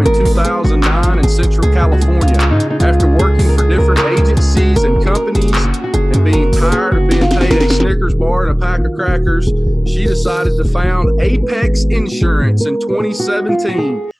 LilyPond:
<<
  \new Staff \with { instrumentName = "Nylon-string guitar" } { \time 4/4 \key ees \minor \tempo 4 = 153 bes'8. ces''16 aes'8 ges'8. f'8 ges'16 aes'4 | aes'8. ges'16 aes'8 f'8. ees'8 ees'16 f'4 | aes'8. bes'16 aes'8 bes'8 bes'4 aes'8 ges'8 | bes'8. aes'16 bes'8 aes'8. ges'8 ges'16 aes'4 |
bes'8. ces''16 aes'8 ges'8. f'8 ges'16 bes'4 | aes'8. ges'16 bes'8 ges'8. f'8 f'16 ges'4 | aes'8. bes'16 ges'8 bes'8 bes'4 aes'8 ges'8 | bes'8. aes'16 ces''8 aes'8. ges'8 ges'16 aes'4 |
bes'8. ces''16 aes'8 ges'8. f'8 ges'16 aes'4 | }
  \new Staff \with { instrumentName = "Woodwind section" } { \time 4/4 \key ees \minor <aes ces' ees'>1 | <des des' f' aes'>1~ | <des des' f' aes'>1 | <bes ges'>1~ |
<bes ges'>1 | <ees ees' ges' bes'>1~ | <ees ees' ges' bes'>1 | <aes ces'>1~ |
<aes ces'>1 | }
  \new Staff \with { instrumentName = "808-style bass" } { \clef bass \time 4/4 \key ees \minor aes,,8 aes,,8 r8 aes,,4 aes,,8 aes,,8 aes,,8 | des,8 des,4 des,8. aes,16 r8 des,8 des,8 | des,8 des,4 des,8 r8 des,8 des,8 des,8 | ges,,8 ges,,8 r8 ges,,4 r8 ges,,8 ges,8 |
ges,,8 ges,,8 r8 ges,,4. ges,,4 | ees,,8 ees,,4 ees,,8. bes,,16 r8 ees,,8 ees,,8 | ees,,8 ees,,4 ees,,8 r8 ees,,8 ees,,8 ees,,8 | aes,,8 aes,,8 r8 aes,,4 r8 aes,,8 aes,8 |
r1 | }
  \new DrumStaff \with { instrumentName = "Drums" } \drummode { \time 4/4 hh8 hho8 hh4 <hc hh>8 hh8 hh8 hh8 | hh4 \tuplet 3/2 { hh16 r16 r16 hh16 hh16 hh16 } <hc hh>8 hh8 hh8 hh8 | hh8 hho8 hh4 <hc hh>8 hh8 hh8 hh8 | hh4 \tuplet 3/2 { hh16 r16 r16 hh16 hh16 hh16 } <hc hh>8 hh8 hh8 hh8 |
hh8 hho8 hh4 <hh sn>16 sn16 <hh sn>16 sn16 <hh sn>16 sn16 <hh sn>16 sn16 | r4 r4 r4 r4 | r4 r4 r4 r4 | r4 r4 r4 r4 |
r4 r4 r4 r4 | }
>>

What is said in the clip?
in 2009 in Central California. After working for different agencies and companies and being tired of being paid a Snickers bar and a pack of crackers, she decided to found Apex Insurance in 2017.